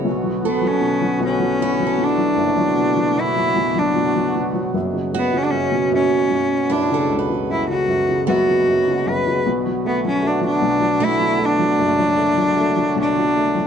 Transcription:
Already playing: B3 C#5
0.05 B1 B2 D3 A3 F#4
0.24 F#3
0.43 B2 A4
0.49 B3
0.62 F#3
0.67 C#4
0.81 B2
1.01 F#3
1.20 B1 B2
1.26 C#4
1.40 F#3
1.59 B2 E4
1.79 F#3
1.87 A4
1.98 B2
2.04 D4
2.18 F#3
2.37 F#1 F#2
2.58 F#3
2.76 B2
2.97 F#3
3.16 B2
3.21 E4
3.36 F#3
3.55 B1 B2
3.75 F#3 D4
3.95 B2
4.16 F#3
4.36 B2
4.53 F#3
4.73 F#1 F#2 B2 F#3
4.94 C#3
5.13 F#2 F#4
5.19 B3
5.33 C#3
5.37 C#4
5.43 D4
5.51 F#2 C#4
5.72 B2
5.92 F#1 F#2 C#4
6.31 F#2
6.70 F#2 D4 E4
6.90 C#3 A4
7.10 C#2
7.19 B4
7.30 C#3
7.49 F#2 E4
7.69 C#3 F#4
7.88 F#2
8.09 C#3
8.27 F#1 F#2 B3 F#4
8.48 C#3
8.68 F#2
8.87 C#3
9.06 F#2 B4
9.27 C#3
9.45 B1 B2 D3 A3 B3 F#4
9.66 F#3
9.85 A3 B3
10.05 F#3 C#4
10.22 A3
10.27 D4
10.41 F#3
10.46 D4
10.62 B1 B2
10.80 F#3
11.00 A3 D4
11.05 E4
11.20 F#3
11.39 A3
11.46 D4
11.59 F#3
11.79 F#1 F#2 C#5
11.99 F#3
12.18 A3
12.37 F#3
12.57 A3
12.77 F#3
12.96 B1 B2
13.00 D4
13.17 F#3
13.36 A3
13.55 F#3

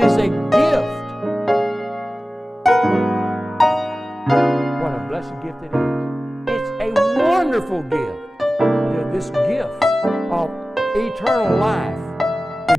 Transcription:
0.01 A#2 F3 G#3 C#4 G#4 C#5 F5
0.52 G#4 D#5
1.22 G#3 D#4
1.48 G#4 C#5 F5
2.66 A#4 B4 F#5
2.83 G#2 F#3
2.91 G#3 B3
3.60 D#5 F#5 A#5
4.26 C#3 B3 F5
4.31 D4 G#4 B4
4.37 F4
5.73 C#3 A#3 D#4 F4
6.47 C5
6.96 C#5
7.16 C4 F4 C5
7.92 A#4
8.40 D5
8.59 C3 G3 A3 A#3 D4 E4
9.34 D5
9.82 E5
10.03 G3 A3 C4 D4
10.07 D5
10.77 C5
11.27 E5
11.44 F2 C3 E3
11.49 A3
12.20 E5
12.69 F5

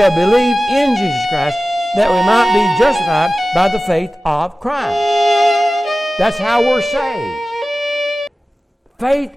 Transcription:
Already playing: G#5
0.96 F#5
1.49 F5
2.02 F#4 A#5
2.95 G#5
3.38 F#5
4.82 G#4 F5
5.88 D#5
6.41 D5
6.99 A#4
7.62 D5

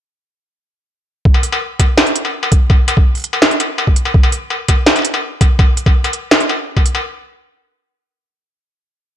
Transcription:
1.25 kick
1.34 struck metal
1.43 open hi-hat
1.52 struck metal
1.80 kick, closed hi-hat, struck metal
1.98 snare, struck metal
2.07 open hi-hat
2.16 closed hi-hat
2.25 struck metal
2.43 struck metal
2.52 kick, open hi-hat
2.70 kick, struck metal
2.88 open hi-hat, struck metal
2.97 kick
3.15 open hi-hat
3.17 open hi-hat
3.20 open hi-hat
3.22 closed hi-hat, open hi-hat
3.33 struck metal
3.42 snare
3.51 open hi-hat
3.60 closed hi-hat, struck metal
3.78 struck metal
3.87 kick
3.96 open hi-hat
4.05 struck metal
4.14 kick
4.23 struck metal
4.32 open hi-hat
4.50 struck metal
4.68 kick, closed hi-hat, struck metal
4.86 snare
4.96 open hi-hat, struck metal
4.99 struck metal
5.02 closed hi-hat, struck metal
5.14 struck metal
5.41 kick, open hi-hat, struck metal
5.59 kick, struck metal
5.77 open hi-hat
5.86 kick, struck metal
6.04 open hi-hat, struck metal
6.13 closed hi-hat
6.31 snare, struck metal
6.40 open hi-hat
6.49 struck metal
6.77 kick, struck metal
6.86 open hi-hat
6.95 struck metal

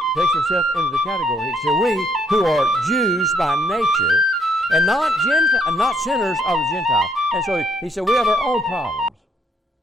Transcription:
0.01 C6
0.16 D6
0.33 E6
0.46 F6
0.75 D6
0.92 D6
1.07 C6
1.23 A#5
1.37 A5
1.54 C6
1.67 A#5
1.85 A5
1.97 C6
2.15 A5
2.29 D6
2.44 C6
2.58 D6
2.75 E6
2.88 F6
3.19 F6
3.35 E6
3.49 D6
3.72 E6
3.80 D6
3.95 F6
4.09 G6
4.33 F6
4.41 E6
4.63 F6
4.70 G6
5.01 E6
5.18 F6
5.30 G6
5.61 D6
5.77 D6
5.92 C6
6.08 A#5
6.23 A5
6.39 C6
6.54 A#5
6.71 A5
6.85 A#5
7.02 C6
7.15 D6
7.31 A#5
7.46 G5
8.07 D6
8.23 D6
8.38 C6
8.54 A#5
8.63 A#5
8.68 A5
8.85 C6
8.99 A#5

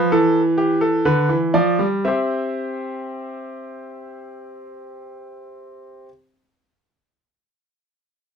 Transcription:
Already playing: F3 B4
0.12 E3 A4
0.58 G4
0.81 A4
1.05 D3 B4
1.29 E3
1.54 F3 D5
1.79 G3
2.05 C4 G4 C5 E5

